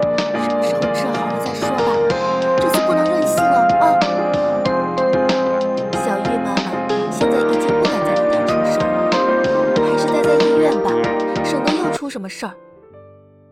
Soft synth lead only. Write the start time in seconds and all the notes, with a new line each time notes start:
Already playing: D5
1.79 A#4
2.11 C5
2.75 D#5
3.38 F5
4.02 D5
4.66 C5
4.97 C5
6.90 G#4
7.21 A#4
7.86 D5
8.49 D#5
9.14 C5
9.77 A#4
10.09 A#4